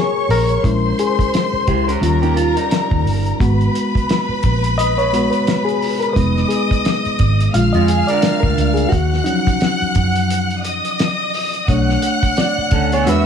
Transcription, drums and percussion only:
0.30 open hi-hat
0.49 closed hi-hat
0.64 kick, closed hi-hat
0.99 closed hi-hat
1.19 kick, closed hi-hat
1.34 snare, closed hi-hat
1.67 kick, closed hi-hat
1.89 closed hi-hat
2.03 closed hi-hat
2.23 closed hi-hat
2.37 closed hi-hat
2.57 closed hi-hat
2.71 snare, closed hi-hat
2.91 kick
3.07 open hi-hat
3.27 closed hi-hat
3.40 kick, closed hi-hat
3.61 closed hi-hat
3.75 closed hi-hat
3.95 kick, closed hi-hat
4.09 snare, closed hi-hat
4.43 kick, closed hi-hat
4.64 closed hi-hat
4.79 closed hi-hat
4.99 closed hi-hat
5.14 closed hi-hat
5.33 closed hi-hat
5.47 snare, closed hi-hat
5.69 closed hi-hat
5.82 open hi-hat
6.02 closed hi-hat
6.16 kick, closed hi-hat
6.37 snare
6.50 closed hi-hat
6.71 kick, closed hi-hat
6.85 snare, closed hi-hat
7.05 closed hi-hat
7.19 kick, closed hi-hat
7.40 closed hi-hat
7.54 closed hi-hat
7.74 closed hi-hat
7.88 closed hi-hat
8.08 closed hi-hat
8.22 snare, closed hi-hat
8.43 kick
8.58 closed hi-hat
8.77 closed hi-hat
8.92 kick, closed hi-hat
9.13 snare
9.26 closed hi-hat
9.47 kick, closed hi-hat
9.61 snare, closed hi-hat
9.81 closed hi-hat
9.95 kick, closed hi-hat
10.16 closed hi-hat
10.30 closed hi-hat
10.51 closed hi-hat
10.65 closed hi-hat
10.85 closed hi-hat
10.99 snare, closed hi-hat
11.34 open hi-hat
11.54 closed hi-hat
11.68 kick, closed hi-hat
11.89 snare
12.02 closed hi-hat
12.23 kick, closed hi-hat
12.37 snare, closed hi-hat
12.71 kick, closed hi-hat
12.92 closed hi-hat
13.07 closed hi-hat

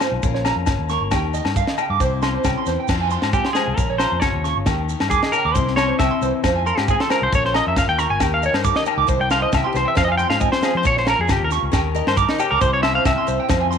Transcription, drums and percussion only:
0.00 snare, low agogo, shekere
0.23 kick, shekere
0.35 snare
0.45 snare, low agogo, shekere
0.66 kick, snare, low agogo, shekere
0.89 snare, shekere
1.11 kick, snare, low agogo, shekere
1.34 shekere
1.45 snare, low agogo
1.56 kick, shekere
1.67 snare
1.78 low agogo, shekere
2.00 kick, shekere
2.22 snare, low agogo, shekere
2.44 kick, snare, low agogo, shekere
2.66 snare, shekere
2.88 kick, snare, crash, low agogo, shekere
3.10 shekere
3.22 snare, low agogo
3.33 kick, shekere
3.45 snare
3.55 snare, low agogo, shekere
3.78 kick, shekere
3.99 snare, low agogo, shekere
4.22 kick, snare, low agogo, shekere
4.44 snare, shekere
4.66 kick, snare, low agogo, shekere
4.89 shekere
5.00 snare, low agogo
5.11 kick, shekere
5.23 snare
5.33 low agogo, shekere
5.55 kick, shekere
5.68 snare
5.77 snare, low agogo, shekere
5.99 kick, snare, low agogo, shekere
6.22 shekere
6.44 kick, snare, low agogo, shekere
6.67 shekere
6.78 snare, low agogo
6.88 kick, shekere
7.00 snare
7.10 snare, low agogo, shekere
7.33 kick, shekere
7.45 snare
7.54 snare, low agogo
7.76 kick, snare, low agogo, shekere
7.99 snare, shekere
8.20 kick, snare, low agogo, shekere
8.43 shekere
8.54 snare, low agogo
8.64 kick, shekere
8.76 snare
8.86 low agogo, shekere
9.08 kick, shekere
9.30 snare, low agogo, shekere
9.52 kick, snare, low agogo, shekere
9.75 snare, shekere
9.97 kick, snare, low agogo, shekere
10.19 shekere
10.30 snare, low agogo
10.40 kick, shekere
10.53 snare
10.63 snare, low agogo, shekere
10.85 kick, shekere
10.97 snare
11.07 snare, low agogo, shekere
11.29 kick, snare, low agogo, shekere
11.51 snare, shekere
11.73 kick, snare, low agogo, shekere
11.95 shekere
12.07 snare, low agogo
12.17 kick, shekere
12.29 snare
12.39 low agogo, shekere
12.61 kick, shekere
12.83 snare, low agogo
13.05 kick, snare, low agogo, shekere
13.28 shekere
13.49 kick, snare, low agogo, shekere
13.72 shekere

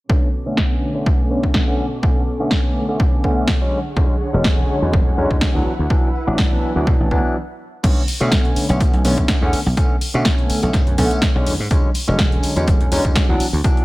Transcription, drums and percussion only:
0.10 kick
0.57 kick, snare
1.06 kick
1.43 kick
1.54 kick, snare
2.03 kick
2.27 tambourine
2.40 tambourine
2.51 kick, snare
3.00 kick
3.24 kick
3.48 kick, snare
3.97 kick
4.21 tambourine
4.34 tambourine
4.44 kick, snare
4.70 tambourine
4.93 kick
5.18 tambourine
5.31 kick
5.41 kick, snare
5.66 tambourine
5.79 tambourine
5.90 kick
6.15 tambourine
6.27 tambourine
6.38 kick, snare
6.62 tambourine
6.76 tambourine
6.87 kick
7.11 kick, tambourine
7.24 tambourine
7.83 kick, closed hi-hat, tambourine, crash
8.08 open hi-hat, tambourine
8.21 tambourine
8.32 kick, snare, closed hi-hat, tambourine
8.45 closed hi-hat
8.56 open hi-hat, tambourine
8.69 closed hi-hat, tambourine
8.80 kick, closed hi-hat, tambourine
8.94 closed hi-hat
9.04 open hi-hat, tambourine
9.18 kick, closed hi-hat, tambourine
9.28 kick, snare, closed hi-hat, tambourine
9.53 open hi-hat, tambourine
9.66 tambourine
9.77 kick, closed hi-hat, tambourine
10.01 open hi-hat, tambourine
10.15 tambourine
10.25 kick, snare, closed hi-hat
10.38 closed hi-hat
10.50 open hi-hat, tambourine
10.63 closed hi-hat, tambourine
10.73 kick, snare, closed hi-hat, tambourine
10.87 closed hi-hat
10.98 kick, open hi-hat, tambourine
11.11 closed hi-hat, tambourine
11.22 kick, snare, closed hi-hat, tambourine
11.47 open hi-hat, tambourine
11.60 tambourine
11.71 kick, closed hi-hat, tambourine
11.94 open hi-hat, tambourine
12.08 closed hi-hat, tambourine
12.19 kick, snare, closed hi-hat, tambourine
12.32 closed hi-hat
12.43 open hi-hat, tambourine
12.55 closed hi-hat, tambourine
12.67 kick, closed hi-hat, tambourine
12.81 closed hi-hat
12.92 open hi-hat, tambourine
13.05 kick, closed hi-hat, tambourine
13.15 kick, snare, closed hi-hat, tambourine
13.40 open hi-hat, tambourine
13.54 tambourine
13.64 kick, closed hi-hat, tambourine
13.77 closed hi-hat

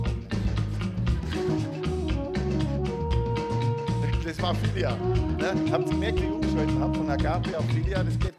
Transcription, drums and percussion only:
0.06 kick, closed hi-hat, high conga, claves, shekere
0.21 shekere
0.32 snare, closed hi-hat, low conga, shekere
0.45 kick, snare, claves, shekere
0.57 snare, closed hi-hat, low conga, shekere
0.71 snare, shekere
0.82 closed hi-hat, low conga, claves, shekere
0.97 low conga, shekere
1.07 kick, closed hi-hat, shekere
1.21 high conga, shekere
1.34 snare, closed hi-hat, claves, shekere
1.47 snare, shekere
1.58 snare, closed hi-hat, shekere
1.73 claves, shekere
1.84 open hi-hat, high conga, low conga, shekere
1.98 shekere
2.10 kick, closed hi-hat, high conga, claves, shekere
2.24 shekere
2.35 snare, closed hi-hat, high conga, shekere
2.48 snare, low conga, claves, shekere
2.60 closed hi-hat, shekere
2.73 high conga, shekere
2.85 snare, closed hi-hat, low conga, claves, shekere
3.00 shekere
3.11 kick, closed hi-hat, shekere
3.26 high conga, shekere
3.37 snare, closed hi-hat, claves, shekere
3.50 snare, closed hi-hat, shekere
3.62 closed hi-hat, shekere
3.76 snare, claves, shekere
3.87 snare, open hi-hat, high conga, low conga, shekere
4.02 closed hi-hat, shekere
4.13 kick, closed hi-hat, claves, shekere
4.27 shekere
4.39 snare, closed hi-hat, high conga, shekere
4.53 snare, claves, shekere
4.64 closed hi-hat, shekere
4.78 high conga, shekere
4.90 closed hi-hat, low conga, claves, shekere
5.03 shekere
5.15 kick, closed hi-hat, shekere
5.29 high conga, shekere
5.41 snare, closed hi-hat, claves, shekere
5.55 snare, high conga, shekere
5.66 closed hi-hat, shekere
5.81 claves, shekere
5.92 open hi-hat, high conga, low conga, shekere
6.06 shekere
6.17 kick, snare, closed hi-hat, claves, shekere
6.32 shekere
6.42 snare, closed hi-hat, high conga, shekere
6.57 snare, low conga, claves, shekere
6.68 closed hi-hat, shekere
6.83 high conga, shekere
6.94 closed hi-hat, low conga, claves, shekere
7.07 shekere
7.19 kick, closed hi-hat, shekere
7.33 high conga, shekere
7.45 snare, closed hi-hat, claves, shekere
7.59 snare, closed hi-hat, high conga, shekere
7.70 closed hi-hat, shekere
7.84 kick, claves, shekere
7.95 closed hi-hat, high conga, low conga, shekere
8.10 closed hi-hat, shekere
8.21 kick, snare, closed hi-hat, claves, shekere

